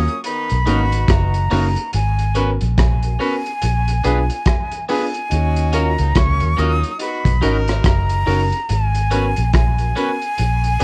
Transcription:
Already playing: F#3 A#3 C#4 D#6
0.08 closed hi-hat
0.24 D#3 B3 D#4 B5, closed hi-hat
0.49 B1, closed hi-hat
0.65 G#1 A#3 B3 C#4 D#4 F#4 A#4, closed hi-hat
0.92 closed hi-hat
1.08 F#1 A#5, kick, cross-stick, closed hi-hat
1.34 closed hi-hat
1.50 F#1 A#3 C#4 D#4 F#4 A#4, cross-stick, open hi-hat
1.76 closed hi-hat
1.93 G#1 G#5, closed hi-hat
2.19 closed hi-hat
2.35 B3 C#4 F#4 A#4 B4, closed hi-hat
2.61 A#1, closed hi-hat
2.78 G#5, kick, cross-stick, closed hi-hat
3.03 F#4 A#4, closed hi-hat
3.19 B3 C#4 F#4 A#4 B4, open hi-hat
3.46 closed hi-hat
3.62 A#1, closed hi-hat
3.88 closed hi-hat
4.04 B1 B3 D4 F4 G#4 B4, closed hi-hat
4.30 closed hi-hat
4.46 kick, cross-stick, closed hi-hat
4.72 closed hi-hat
4.89 B3 D4 F4 G#4 B4 G#5, open hi-hat
5.14 closed hi-hat
5.29 D#2 C#4 D#4 F#4, closed hi-hat
5.56 closed hi-hat
5.73 C#4 F4 F#4 A#4 A#5, closed hi-hat
5.97 C#2 F#3 A#3 D#4, closed hi-hat
6.15 C#2 F#3 A#3 C#4 C#6, kick, cross-stick, closed hi-hat
6.40 D#2 F#4 A#4, closed hi-hat
6.57 D#2 F#3 A#3 C#4 D#4 F4 F#4 A#4 D#6, closed hi-hat
6.83 closed hi-hat
6.98 B3 D#4 F#4 B5, closed hi-hat
7.25 B1, kick, closed hi-hat
7.41 G#1 C#4 D#4 F#4 A#4, closed hi-hat
7.68 cross-stick, closed hi-hat
7.84 F#1 A#5, kick, cross-stick, closed hi-hat
8.09 closed hi-hat
8.26 F#1 C#4 D#4 F#4 A#4, open hi-hat
8.52 closed hi-hat
8.69 G#1 G#5, closed hi-hat
8.95 closed hi-hat
9.11 B3 C#4 F#4 A#4 B4, closed hi-hat
9.36 A#1, closed hi-hat
9.53 G#5, kick, cross-stick, closed hi-hat
9.78 F#4 A#4, closed hi-hat
9.96 B3 C#4 F#4 A#4 B4, closed hi-hat
10.22 closed hi-hat
10.38 A#1, closed hi-hat
10.64 closed hi-hat
10.80 B3 D4 F4 G#4, closed hi-hat

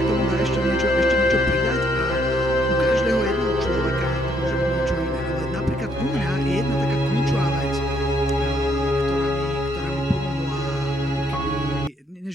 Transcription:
Already playing: C2 C3 G3 C4 E4 C5 E6 F#6 G6
0.18 C3
0.56 C3 C5
0.95 C3
1.33 C3
1.71 C4 A#4
2.09 C2 C3 E3 E4 C5
2.48 C4
2.87 C3
3.25 C3 G#4
3.64 C3 A#4
4.03 C3
4.10 G#6
4.41 C3 C5
4.80 C3
5.18 C3
5.56 C4
5.94 C#2 C#3 C#4 G#4 G#5 E6 F6 B6
6.33 C#4 E4
6.72 C#3
7.10 C#3
7.48 C#3 G#4
7.87 C#3
8.25 C#3 G#4
8.64 C#3
9.02 C#3
9.41 C#4
9.78 C#2 C#3 C#4 F4 G#4 G#5
10.18 C#4
10.56 C#3 E4
10.82 F#6
10.95 C#3
11.33 C#3 C#6
11.71 C#3

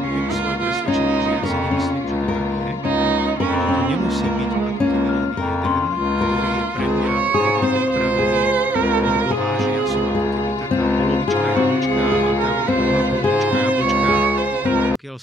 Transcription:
Already playing: C#3 A#3 C#4 F4
0.03 C#2 C#4 C7
0.31 F4 A#4
0.60 F4
0.87 C#2 C#4 D#4
1.43 F2 C#4 A#4
1.71 C#4
2.00 C#2
2.28 A#4
2.84 C#2 C#4 D#4
3.39 F2 C#4 A#4
3.54 C4
3.68 C#4
3.96 C#2 A#3
4.24 A#4
4.54 G#3
4.80 C#2 A#3 C#4
5.09 F6
5.37 F2 A#4
5.65 C#4 C6
5.94 C#2 F4
6.21 A#4
6.77 C#2 C3 C#3 C4 F4 G#4
7.06 C#5
7.34 G#2 G#4 D#6
7.62 C4 C5
7.90 C#2 C5
8.19 G#4
8.74 C#2 C4 A#4
9.04 A#4
9.30 G#2 G#4
9.59 C4
9.86 C#2
10.15 G#4
10.71 C#2 C4
11.28 G#2 F4 G#4
11.56 C4 F#4
11.83 C#2 G#4 C#7
12.12 G#4
12.40 A#4
12.68 C#2 C4 C5
13.24 G#2 G#4 C5
13.52 C4
13.80 C#2 C#5
14.08 G#4
14.37 C5
14.64 C#2 C4 A#4

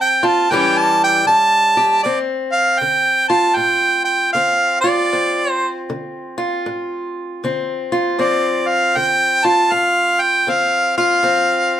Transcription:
Already playing: D3 C4
0.00 G5
0.23 F4 A5
0.51 A2 E3 G3 C#4 G4 G5
0.78 A5
1.04 G5
1.27 E3 A5
1.77 G4
2.03 D2 C4 D5
2.52 F5
2.79 D3 G5
3.28 F4 A5
3.55 A2 G5
4.04 G5
4.33 D3 C4 F5
4.81 F4 D5
5.13 D2 C4
5.51 C5
5.90 D3
6.38 F4
6.66 A2
7.44 D3 C4
7.92 F4
8.19 D2 C4 D5
8.68 F5
8.96 D3 G5
9.45 F4 A5
9.72 A2 F5
10.21 G5
10.47 D3 C4 F5
10.98 F4 F5
11.23 D2 C4

